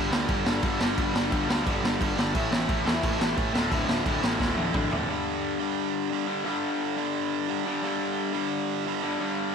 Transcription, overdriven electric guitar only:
Already playing: G2 D3 G3
0.11 G2 D3 G3
0.28 G2 D3 G3
0.46 G2 D3 G3
0.62 G2 D3 G3
0.79 G2 D3 G3
0.97 G2 D3 G3
1.14 G2 D3 G3
1.31 G2 D3 G3
1.48 G2 D3 G3
1.66 G2 D3 G3
1.83 G2 D3 G3
2.00 G2 D3 G3
2.17 G2 D3 G3
2.34 A2 E3 A3
2.52 A2 E3 A3
2.69 A2 E3 A3
2.86 A2 E3 A3
3.02 A2 E3 A3
3.19 A2 E3 A3
3.36 A2 E3 A3
3.54 D2 A2 D3
3.70 D2 A2 D3
3.88 D2 A2 D3
4.05 D2 A2 D3
4.21 D2 A2 D3
4.38 D2 A2 D3
4.56 D2 A2 D3
4.73 D2 A2 D3
4.91 D2 A2 D3
5.08 G2 D3 G3
6.27 G2 D3 G3
6.44 G2 D3 G3
7.65 G2 D3 G3
7.82 G2 D3 G3
9.02 G2 D3 G3
9.19 G2 D3 G3

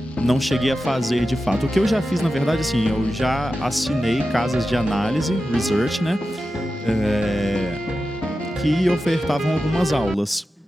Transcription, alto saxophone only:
0.52 D#5
0.67 C5
0.84 A#4
1.02 F4
1.52 D#4
1.68 C4
1.85 A#3
2.01 C4
2.17 A#3
3.86 D#5
4.03 F5
4.19 D#5
4.37 C5
4.53 D#5
4.70 C5
4.86 A#4
5.03 C5
5.20 A#4
5.38 G#4
5.54 G#4
5.87 G#4
6.37 F4
7.05 D#4
7.22 F4
8.21 D#4
8.39 F4
8.72 F4
8.89 G#4
9.05 A#4
9.39 G#4
9.72 G4
10.07 E4

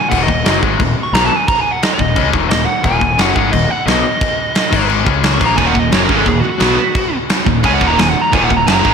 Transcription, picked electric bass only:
0.11 D#1
0.28 D#1
0.45 F#1
0.63 G#1
0.80 D#1
0.97 muted picked electric bass stroke
1.13 B1
1.99 D#1
2.16 C#2
2.33 D#1
2.50 D#1
2.84 D#1
3.01 D#1
3.18 F#1
3.36 G#1
3.53 D#1
3.69 muted picked electric bass stroke
3.86 B1
4.72 G#1
5.06 C#2
5.41 A#1
5.58 D#1
5.75 D#1
5.92 F#1
6.09 G#1
6.26 D#1
6.44 muted picked electric bass stroke
6.61 B1
7.46 D#1
7.64 C#2
7.81 D#1
7.98 D#1
8.33 D#1
8.50 D#1
8.67 F#1
8.85 G#1

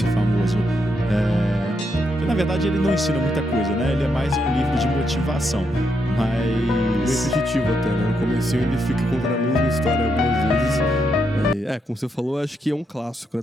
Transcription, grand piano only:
2.88 D#5
3.52 F5
4.32 G#5
4.46 F#5
4.77 F5
6.69 B4
7.33 D#5
7.66 A#4
9.24 D5
9.55 D#5
9.87 F5
10.19 F#5
10.50 D#5
10.80 C#5
11.13 D#5
11.45 D5

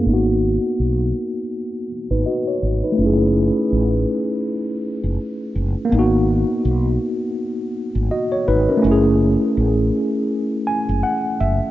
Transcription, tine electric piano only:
0.00 A#3
0.04 B3
0.09 D#4
0.13 F#4
2.11 D#4 B4
2.26 F#4 D#5
2.47 C#5
2.84 D#4 B4
2.92 A3
2.97 C#4
3.02 E4
3.06 G#4
5.85 A#3
5.90 B3
5.94 D#4
5.99 F#4
8.11 F#4 D#5
8.32 C#5
8.48 D#4 B4
8.69 C#4 A#4
8.77 A3
8.82 C#4
8.86 E4
8.91 G#4
10.67 G#5
11.03 F#5
11.40 E5

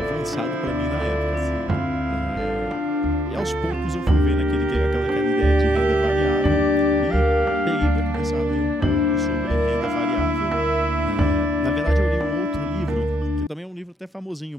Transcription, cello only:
Already playing: E4
2.38 D4
3.39 A4
3.72 F4
4.07 G4
7.81 D4
8.83 E4
11.87 D4
12.20 E4
12.88 D4

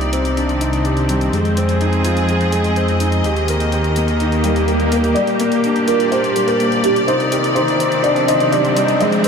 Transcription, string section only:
Already playing: C3 A#3 C4 G4 D5
0.28 D#3
1.33 F3
1.65 G#4
2.20 D#5
3.24 D#3
3.43 A#3
4.11 G4
5.15 A#2
5.77 D5
7.07 C3
7.26 C4
7.40 D#3
9.01 F3

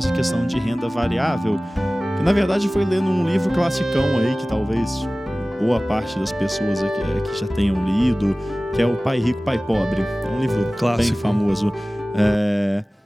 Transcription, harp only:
Already playing: D4 E4
0.04 C4
0.29 F4
0.53 E4
0.78 D4
1.03 C4
1.27 D4
1.52 C4
1.77 D4
2.01 G4
2.26 E4
2.50 D4
2.75 C4
3.00 D4
3.25 C4
3.50 C4
3.74 G4
3.99 E4
4.25 D4
4.50 C4
4.76 D4
5.01 C4
5.26 G4
5.51 F4
5.76 E4
6.01 D4
6.27 A4
6.51 G4
6.76 D4
7.01 G4
7.25 F4
7.50 E4
7.75 D4
8.00 A4
8.25 G4
8.49 D4
8.73 G4
8.98 F4
9.23 E4
9.48 D4
9.73 A4
9.98 G4
10.23 D4
10.48 G4
10.73 F4
10.98 E4
11.23 D4
11.48 A4
11.73 G4
11.99 D4
12.23 G4

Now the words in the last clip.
essa questão de renda variável, que na verdade foi lendo um livro classicão aí, que talvez boa parte das pessoas aqui, é, que já tenham lido, que é o Pai Rico, Pai Pobre. É um livro Clássico. bem famoso. É,